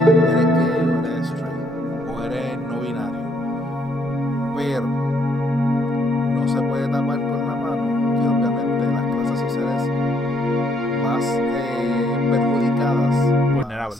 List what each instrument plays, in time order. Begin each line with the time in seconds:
Already playing: synth drone C#3 F#3, ambient pad E3 B3 E5 A5, felt piano B4
0.07 felt piano A4
0.98 synth drone C#3 A#3, ambient pad F3
1.30 ambient pad A#3
1.75 ambient pad G#4
2.22 ambient pad C#5
4.65 ambient pad F4
4.89 ambient pad A#4
6.52 ambient pad C#3
6.86 ambient pad G#3
9.60 ambient pad A#3
12.07 ambient pad C#3
12.25 ambient pad G#3